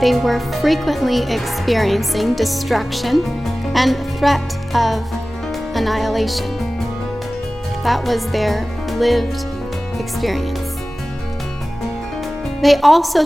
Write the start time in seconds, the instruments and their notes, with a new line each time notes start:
Already playing: clean electric guitar A#2 G#3 G#4, twelve-string acoustic guitar C#4 F4 G#4
0.10 picked electric bass C#2, string section C#3 B3 F4, twelve-string acoustic guitar C#3 G#3 B3 F4 G#4, upright piano F5, cajon bass
0.32 twelve-string acoustic guitar B3 F4 G#4
0.43 picked electric bass C#2
0.52 picked electric bass B1, twelve-string acoustic guitar C#3 G#3 B3 F4 G#4, upright piano D#5, cajon slap
0.74 picked electric bass C#2, twelve-string acoustic guitar B3 F4 G#4
0.95 twelve-string acoustic guitar G#3 B3 F4 G#4, upright piano C#5, cajon bass, cajon slap
1.06 cajon slap
1.15 picked electric bass C#2, twelve-string acoustic guitar B3 F4 G#4, cajon slap
1.27 cajon slap
1.37 picked electric bass B1, twelve-string acoustic guitar C#3 G#3 B3 F4 G#4, cajon slap
1.48 cajon slap
1.57 picked electric bass F#2, twelve-string acoustic guitar B3 F4 G#4, cajon slap
1.68 cajon slap
1.77 picked electric bass F#1, twelve-string acoustic guitar F#3 A#3 C#4 F4, upright piano A#3, cajon bass
1.99 twelve-string acoustic guitar A#3 C#4 F4, cajon slap
2.08 upright piano D#4
2.20 twelve-string acoustic guitar F#3 A#3 C#4 F4, cajon slap
2.40 picked electric bass F#1, twelve-string acoustic guitar A#3 C#4 F4, upright piano C#4, cajon bass
2.61 twelve-string acoustic guitar F#3 A#3 C#4 F4, upright piano C#4, cajon slap
2.83 picked electric bass B1, twelve-string acoustic guitar A#3 C#4 F4, cajon slap
2.92 upright piano B3
3.03 picked electric bass A#1, twelve-string acoustic guitar F#3 A#3 C#4 F4, cajon slap
3.23 picked electric bass C#2, upright piano A#3, twelve-string acoustic guitar A#3 C#4 F4, cajon bass
3.45 picked electric bass F#1, twelve-string acoustic guitar F#3 A#3 C#4 F4, upright piano A#3, cajon bass
3.64 picked electric bass F#1, upright piano C#4, twelve-string acoustic guitar C#4 F4, cajon slap
3.69 twelve-string acoustic guitar A#3
3.86 twelve-string acoustic guitar F#3 A#3 C#4 F4, cajon slap
4.08 picked electric bass F1, twelve-string acoustic guitar A#3 C#4 F4, cajon bass
4.29 picked electric bass F1, twelve-string acoustic guitar F#3 A#3 C#4 F4, cajon bass
4.49 picked electric bass F#1, twelve-string acoustic guitar A#3 C#4 F4, cajon slap
4.70 picked electric bass F1, twelve-string acoustic guitar F#3 A#3 C#4 F4, cajon slap
4.92 picked electric bass D#2, clean electric guitar D#3, twelve-string acoustic guitar A#3 C#4 G4, cajon bass
5.12 twelve-string acoustic guitar D#3 A#3 C#4 G4, upright piano A#3, cajon slap
5.33 twelve-string acoustic guitar A#3 C#4 G4, cajon slap
5.43 upright piano D#4
5.54 twelve-string acoustic guitar D#3 A#3 C#4 G4, cajon slap
5.74 picked electric bass D#2, upright piano C#4, twelve-string acoustic guitar C#4 G4, cajon bass
5.78 twelve-string acoustic guitar A#3
5.96 twelve-string acoustic guitar D#3 A#3 C#4 G4, upright piano C#4
6.17 picked electric bass D#2, twelve-string acoustic guitar A#3 C#4 G4, cajon slap
6.27 upright piano B3
6.37 picked electric bass G2, twelve-string acoustic guitar D#3 A#3 C#4 G4, cajon slap
6.58 picked electric bass D#2, upright piano A#3, twelve-string acoustic guitar A#3 C#4 G4, cajon bass
6.79 picked electric bass G#1, twelve-string acoustic guitar G#2 D#3 F#3 B3 D#4 G#4, upright piano A#3, cajon bass
7.00 picked electric bass G#1, twelve-string acoustic guitar F#3 B3 D#4 G#4, upright piano B3, cajon slap
7.21 twelve-string acoustic guitar F#3 B3 D#4 G#4, clean electric guitar C#4, cajon slap
7.33 clean electric guitar D#4
7.42 picked electric bass G#1, twelve-string acoustic guitar F#3 B3 D#4 G#4, cajon bass
7.63 picked electric bass F#1, twelve-string acoustic guitar G#2 D#3 F#3 B3 D#4 G#4, cajon bass
7.84 picked electric bass F#1, twelve-string acoustic guitar F#3 B3 D#4 G#4, cajon slap
8.05 picked electric bass G#1, twelve-string acoustic guitar F#3 B3 D#4 G#4, cajon slap
8.25 picked electric bass F#1, twelve-string acoustic guitar F#3 B3 D#4 G#4, cajon bass
8.47 picked electric bass D#2, twelve-string acoustic guitar D#3 A#3 C#4 F#4, upright piano A#3, cajon bass
8.68 twelve-string acoustic guitar A#3 C#4 F#4
8.78 upright piano D#4
8.88 twelve-string acoustic guitar D#3 A#3 C#4 F#4, cajon slap
9.09 picked electric bass D#2, twelve-string acoustic guitar A#3 C#4 F#4, upright piano C#4, cajon bass
9.30 twelve-string acoustic guitar D#3 A#3 C#4 F#4, upright piano C#4, cajon slap
9.51 picked electric bass G#2, twelve-string acoustic guitar A#3 C#4 F#4, cajon slap
9.61 upright piano B3
9.72 picked electric bass F#2, twelve-string acoustic guitar D#3 A#3 C#4 F#4, cajon slap
9.92 picked electric bass A#2, upright piano A#3, twelve-string acoustic guitar A#3 C#4 F#4, cajon bass
10.13 picked electric bass D#2, twelve-string acoustic guitar D#3 A#3 C#4 F#4, upright piano A#3, cajon bass
10.34 picked electric bass D#2, twelve-string acoustic guitar A#3 C#4 F#4, upright piano C#4, cajon slap
10.56 twelve-string acoustic guitar D#3 A#3 C#4 F#4, cajon slap
10.77 picked electric bass C#2, twelve-string acoustic guitar A#3 C#4 F#4, cajon bass
10.98 picked electric bass C#2, twelve-string acoustic guitar D#3 A#3 C#4 F#4, cajon bass
11.19 picked electric bass D#2, twelve-string acoustic guitar A#3 C#4 F#4, cajon slap
11.39 picked electric bass C#2, twelve-string acoustic guitar D#3 A#3 C#4 F#4, cajon slap
11.60 picked electric bass A#1, clean electric guitar A#2, twelve-string acoustic guitar G#3 C#4 F4, cajon bass
11.81 twelve-string acoustic guitar A#2 F3 G#3 C#4 F4, upright piano A#3
12.02 twelve-string acoustic guitar G#3 C#4 F4, cajon slap
12.12 upright piano D#4
12.22 twelve-string acoustic guitar F3 G#3 C#4 F4, cajon slap
12.44 picked electric bass A#1, twelve-string acoustic guitar G#3 C#4 F4, upright piano C#4, cajon bass
12.64 twelve-string acoustic guitar A#2 F3 G#3 C#4 F4, upright piano C#4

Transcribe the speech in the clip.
they were frequently experiencing destruction and threat of annihilation. That was their lived experience. They also